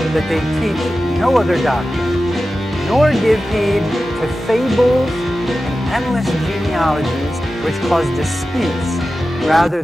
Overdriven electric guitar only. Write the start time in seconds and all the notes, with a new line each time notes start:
Already playing: D#3
0.00 A#3 D#4
0.17 G3 D4 G4
0.35 D#3 A#3 D#4
0.75 F3 C4 F4
1.53 C3 G3 C4
1.92 F3 C4 F4
2.31 G3 D4 G4
2.72 F2 C3 F3
2.92 F2 C3
3.11 G#2 D#3 G#3
3.30 C3 G3 C4
3.50 G#2 D#3 G#3
3.89 A#2 F3 A#3
4.67 F2 C3 F3
5.06 A#2 F3 A#3
5.46 C3 G3 C4
5.86 C3 G3 C4
6.06 C3 G3
6.25 D#3 A#3 D#4
6.45 G3 D4 G4
6.64 D#3 A#3 D#4
7.04 F3 C4 F4
7.43 A#2 F3 A#3
7.62 G3 D4 G4
7.82 F3 C4 F4
8.22 F#3 C#4 F#4
8.61 F3 C4 F4
9.00 F2 C3 F3
9.40 G#2 D#3 G#3